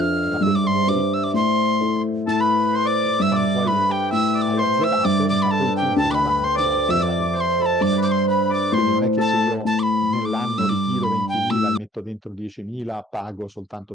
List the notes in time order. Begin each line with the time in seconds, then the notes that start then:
Already playing: F2 D4 F4 A4 C5 D5 F5
0.00 F6
0.41 G2 E5 E6
0.55 D5 D6
0.66 C5 C6
0.87 D4 G4 B4 D5 D6
1.13 E5 E6
1.24 D5 D6
1.34 A2 C5 C6
1.80 E4 A4 C5
2.27 A2 A4 A5
2.40 B4 B5
2.72 C5 C6
2.85 D5 D6
3.18 G2 E5 E6
3.31 D5 E6
3.36 D6
3.65 B4 B5
3.72 B4
3.78 B4
3.89 G4 G5
4.11 A2 E5 E6
4.35 D5 E6
4.42 D6
4.57 C5 C6
4.81 E5 E6
5.03 G2 D5 D6
5.29 D5 D6
5.42 B4 B5
5.51 A4 A5
5.77 G4 G5
5.96 D2 A4 A5
6.10 B4 D6
6.14 B5
6.43 C5 C6
6.55 D5 D6
6.65 D5
6.73 D5
6.88 F2 E5 E6
7.00 D5 D6
7.33 C5 D6
7.40 C6
7.59 A4 B5
7.66 A5
7.80 G2 D5 D6
7.98 B4
8.03 C5 D6
8.08 C6 D6
8.27 B4 B5
8.50 D5 D6
8.71 A2 C5 C6
9.17 A4 A5
9.65 A2 A5
9.79 B5 D6
10.13 C6
10.25 D6
10.58 G2 E6
10.69 D6
11.03 B5
11.29 G5
11.50 A2 E6